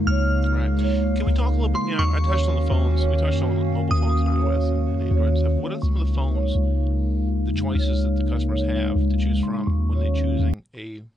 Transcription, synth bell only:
0, 0, Header, 1, 2, 480
1, 0, Start_track
1, 0, Key_signature, -5, "major"
1, 0, Tempo, 480000
1, 68, Time_signature, 4, 2, 24, 8
1, 10537, End_track
2, 0, Start_track
2, 0, Title_t, "Synth bell"
2, 0, Program_c, 0, 98
2, 71, Note_on_c, 0, 89, 99
2, 521, Note_off_c, 0, 89, 0
2, 1749, Note_on_c, 0, 84, 72
2, 1977, Note_off_c, 0, 84, 0
2, 1989, Note_on_c, 0, 85, 111
2, 2440, Note_off_c, 0, 85, 0
2, 3908, Note_on_c, 0, 87, 89
2, 4359, Note_off_c, 0, 87, 0
2, 5818, Note_on_c, 0, 85, 103
2, 6274, Note_off_c, 0, 85, 0
2, 7751, Note_on_c, 0, 89, 95
2, 8201, Note_off_c, 0, 89, 0
2, 9430, Note_on_c, 0, 84, 68
2, 9657, Note_off_c, 0, 84, 0
2, 9669, Note_on_c, 0, 85, 103
2, 10120, Note_off_c, 0, 85, 0
2, 10537, End_track
0, 0, End_of_file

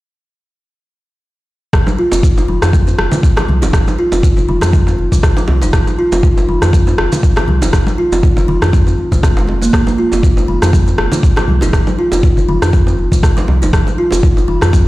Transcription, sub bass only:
0, 0, Header, 1, 2, 480
1, 0, Start_track
1, 0, Tempo, 500000
1, 1666, Time_signature, 4, 2, 24, 8
1, 14279, End_track
2, 0, Start_track
2, 0, Title_t, "Sub bass"
2, 0, Program_c, 0, 38
2, 1662, Note_on_c, 0, 29, 98
2, 1768, Note_off_c, 0, 29, 0
2, 2036, Note_on_c, 0, 29, 84
2, 2349, Note_off_c, 0, 29, 0
2, 2384, Note_on_c, 0, 29, 102
2, 2489, Note_off_c, 0, 29, 0
2, 2517, Note_on_c, 0, 41, 84
2, 2829, Note_off_c, 0, 41, 0
2, 2865, Note_on_c, 0, 29, 84
2, 2970, Note_off_c, 0, 29, 0
2, 3344, Note_on_c, 0, 36, 87
2, 3477, Note_on_c, 0, 27, 93
2, 3491, Note_off_c, 0, 36, 0
2, 3562, Note_off_c, 0, 27, 0
2, 3583, Note_on_c, 0, 29, 98
2, 3689, Note_off_c, 0, 29, 0
2, 3957, Note_on_c, 0, 29, 86
2, 4269, Note_off_c, 0, 29, 0
2, 4305, Note_on_c, 0, 29, 100
2, 4410, Note_off_c, 0, 29, 0
2, 4437, Note_on_c, 0, 41, 83
2, 4749, Note_off_c, 0, 41, 0
2, 4785, Note_on_c, 0, 29, 86
2, 4890, Note_off_c, 0, 29, 0
2, 5264, Note_on_c, 0, 36, 89
2, 5395, Note_on_c, 0, 27, 97
2, 5410, Note_off_c, 0, 36, 0
2, 5482, Note_off_c, 0, 27, 0
2, 5502, Note_on_c, 0, 29, 99
2, 5608, Note_off_c, 0, 29, 0
2, 5875, Note_on_c, 0, 29, 86
2, 6188, Note_off_c, 0, 29, 0
2, 6223, Note_on_c, 0, 29, 104
2, 6329, Note_off_c, 0, 29, 0
2, 6356, Note_on_c, 0, 41, 86
2, 6668, Note_off_c, 0, 41, 0
2, 6703, Note_on_c, 0, 29, 85
2, 6809, Note_off_c, 0, 29, 0
2, 7183, Note_on_c, 0, 36, 88
2, 7314, Note_on_c, 0, 27, 94
2, 7329, Note_off_c, 0, 36, 0
2, 7401, Note_off_c, 0, 27, 0
2, 7422, Note_on_c, 0, 29, 97
2, 7528, Note_off_c, 0, 29, 0
2, 7794, Note_on_c, 0, 29, 86
2, 8107, Note_off_c, 0, 29, 0
2, 8141, Note_on_c, 0, 29, 103
2, 8248, Note_off_c, 0, 29, 0
2, 8274, Note_on_c, 0, 41, 82
2, 8587, Note_off_c, 0, 41, 0
2, 8755, Note_on_c, 0, 29, 81
2, 9308, Note_off_c, 0, 29, 0
2, 9343, Note_on_c, 0, 29, 99
2, 9448, Note_off_c, 0, 29, 0
2, 9717, Note_on_c, 0, 29, 89
2, 10029, Note_off_c, 0, 29, 0
2, 10064, Note_on_c, 0, 29, 103
2, 10169, Note_off_c, 0, 29, 0
2, 10196, Note_on_c, 0, 41, 84
2, 10509, Note_off_c, 0, 41, 0
2, 10544, Note_on_c, 0, 29, 84
2, 10649, Note_off_c, 0, 29, 0
2, 11023, Note_on_c, 0, 36, 85
2, 11156, Note_on_c, 0, 27, 96
2, 11171, Note_off_c, 0, 36, 0
2, 11242, Note_off_c, 0, 27, 0
2, 11262, Note_on_c, 0, 29, 98
2, 11368, Note_off_c, 0, 29, 0
2, 11634, Note_on_c, 0, 29, 89
2, 11947, Note_off_c, 0, 29, 0
2, 11981, Note_on_c, 0, 29, 105
2, 12088, Note_off_c, 0, 29, 0
2, 12114, Note_on_c, 0, 41, 83
2, 12428, Note_off_c, 0, 41, 0
2, 12462, Note_on_c, 0, 29, 86
2, 12568, Note_off_c, 0, 29, 0
2, 12942, Note_on_c, 0, 36, 88
2, 13075, Note_on_c, 0, 27, 94
2, 13090, Note_off_c, 0, 36, 0
2, 13162, Note_off_c, 0, 27, 0
2, 13182, Note_on_c, 0, 29, 100
2, 13288, Note_off_c, 0, 29, 0
2, 13555, Note_on_c, 0, 29, 88
2, 13868, Note_off_c, 0, 29, 0
2, 13903, Note_on_c, 0, 29, 102
2, 14009, Note_off_c, 0, 29, 0
2, 14034, Note_on_c, 0, 41, 84
2, 14279, Note_off_c, 0, 41, 0
2, 14279, End_track
0, 0, End_of_file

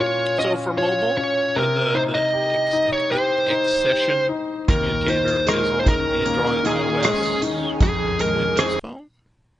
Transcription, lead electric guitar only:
0, 0, Header, 1, 2, 480
1, 0, Start_track
1, 0, Tempo, 780234
1, 960, Time_signature, 4, 2, 24, 8
1, 5411, End_track
2, 0, Start_track
2, 0, Title_t, "Lead electric guitar"
2, 0, Program_c, 0, 29
2, 3, Note_on_c, 0, 73, 86
2, 225, Note_off_c, 0, 73, 0
2, 242, Note_on_c, 0, 75, 83
2, 306, Note_off_c, 0, 75, 0
2, 479, Note_on_c, 0, 73, 87
2, 714, Note_off_c, 0, 73, 0
2, 722, Note_on_c, 0, 73, 78
2, 961, Note_on_c, 0, 70, 77
2, 968, Note_off_c, 0, 73, 0
2, 1200, Note_on_c, 0, 72, 68
2, 1207, Note_off_c, 0, 70, 0
2, 1232, Note_off_c, 0, 72, 0
2, 1319, Note_on_c, 0, 75, 76
2, 1774, Note_off_c, 0, 75, 0
2, 1801, Note_on_c, 0, 73, 67
2, 1914, Note_off_c, 0, 73, 0
2, 1917, Note_on_c, 0, 72, 66
2, 2615, Note_off_c, 0, 72, 0
2, 2888, Note_on_c, 0, 70, 81
2, 3110, Note_off_c, 0, 70, 0
2, 3136, Note_on_c, 0, 72, 83
2, 3355, Note_off_c, 0, 72, 0
2, 3376, Note_on_c, 0, 70, 76
2, 3554, Note_off_c, 0, 70, 0
2, 3563, Note_on_c, 0, 72, 60
2, 3606, Note_off_c, 0, 72, 0
2, 3619, Note_on_c, 0, 70, 68
2, 4097, Note_off_c, 0, 70, 0
2, 4100, Note_on_c, 0, 68, 67
2, 4546, Note_off_c, 0, 68, 0
2, 4815, Note_on_c, 0, 68, 86
2, 5048, Note_off_c, 0, 68, 0
2, 5051, Note_on_c, 0, 70, 70
2, 5285, Note_off_c, 0, 70, 0
2, 5288, Note_on_c, 0, 68, 81
2, 5411, Note_off_c, 0, 68, 0
2, 5411, End_track
0, 0, End_of_file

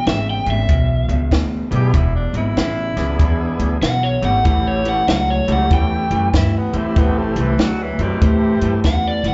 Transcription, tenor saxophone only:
0, 0, Header, 1, 2, 480
1, 0, Start_track
1, 0, Tempo, 627615
1, 1485, Time_signature, 4, 2, 24, 8
1, 7142, End_track
2, 0, Start_track
2, 0, Title_t, "Tenor saxophone"
2, 0, Program_c, 0, 66
2, 1333, Note_on_c, 0, 67, 84
2, 1494, Note_on_c, 0, 64, 78
2, 1506, Note_off_c, 0, 67, 0
2, 1645, Note_off_c, 0, 64, 0
2, 1649, Note_on_c, 0, 62, 68
2, 1802, Note_off_c, 0, 62, 0
2, 1814, Note_on_c, 0, 64, 98
2, 2740, Note_off_c, 0, 64, 0
2, 4867, Note_on_c, 0, 64, 82
2, 5029, Note_on_c, 0, 59, 73
2, 5041, Note_off_c, 0, 64, 0
2, 5180, Note_on_c, 0, 64, 81
2, 5191, Note_off_c, 0, 59, 0
2, 5342, Note_on_c, 0, 59, 78
2, 5354, Note_off_c, 0, 64, 0
2, 5495, Note_on_c, 0, 57, 74
2, 5507, Note_off_c, 0, 59, 0
2, 5665, Note_on_c, 0, 52, 82
2, 5677, Note_off_c, 0, 57, 0
2, 5828, Note_on_c, 0, 54, 75
2, 5840, Note_off_c, 0, 52, 0
2, 5987, Note_on_c, 0, 52, 77
2, 5998, Note_off_c, 0, 54, 0
2, 6136, Note_on_c, 0, 47, 77
2, 6147, Note_off_c, 0, 52, 0
2, 6300, Note_on_c, 0, 48, 86
2, 6312, Note_off_c, 0, 47, 0
2, 6674, Note_off_c, 0, 48, 0
2, 7142, End_track
0, 0, End_of_file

